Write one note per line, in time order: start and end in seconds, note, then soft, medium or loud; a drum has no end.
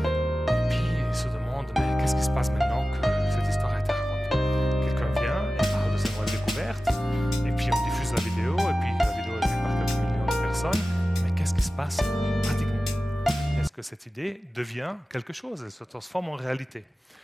0.00 0.46 D#2 medium
0.00 1.74 G3 soft
0.00 1.74 A#3 soft
0.00 1.74 D#4 soft
0.00 1.80 A4 medium
0.00 1.80 A#4 medium
0.00 0.04 C5 medium
0.04 0.45 C5 medium
0.48 1.74 A#1 medium
0.48 1.73 D#5 medium
1.76 3.02 C2 medium
1.76 3.02 G3 soft
1.76 3.02 C4 soft
1.76 3.02 D#4 medium
1.76 2.58 G5 medium
2.60 2.70 F5 medium
3.03 4.30 G1 medium
3.03 3.92 D#5 medium
3.89 3.99 D5 medium
4.31 5.58 C2 medium
4.31 6.85 G3 soft
4.31 6.86 C4 soft
4.31 6.86 D#4 medium
4.31 5.20 C5 medium
5.16 5.62 D5 medium
5.59 6.85 G1 medium
5.59 6.92 D#5 medium
5.59 snare soft
6.05 snare medium
6.27 snare medium
6.48 snare medium
6.87 8.14 A#1 loud
6.87 7.46 G3 soft
6.87 7.46 C4 soft
6.87 7.47 D4 soft
6.87 7.70 F5 medium
6.87 kick loud
6.87 closed hi-hat medium
7.32 closed hi-hat medium
7.72 8.61 A#5 loud
7.72 closed hi-hat medium
8.17 9.41 F2 medium
8.17 snare loud
8.17 closed hi-hat medium
8.58 9.03 G5 medium
8.58 closed hi-hat soft
9.00 9.45 F5 medium
9.00 kick medium
9.00 closed hi-hat medium
9.42 10.69 A#1 loud
9.42 10.68 G3 soft
9.42 10.69 C4 soft
9.42 10.69 D4 soft
9.42 10.32 G5 loud
9.42 kick loud
9.42 closed hi-hat medium
9.88 closed hi-hat medium
10.28 12.05 A#4 medium
10.28 closed hi-hat medium
10.73 11.97 F2 medium
10.73 snare loud
10.73 closed hi-hat medium
11.16 closed hi-hat soft
11.58 kick medium
11.58 closed hi-hat medium
11.99 13.25 G1 loud
11.99 13.24 G3 soft
11.99 13.25 A3 soft
11.99 13.25 A#3 medium
11.99 13.31 D5 medium
11.99 kick medium
11.99 closed hi-hat medium
12.43 closed hi-hat medium
12.86 closed hi-hat medium
13.26 13.67 D2 medium
13.26 13.67 F5 medium
13.26 snare loud
13.26 closed hi-hat medium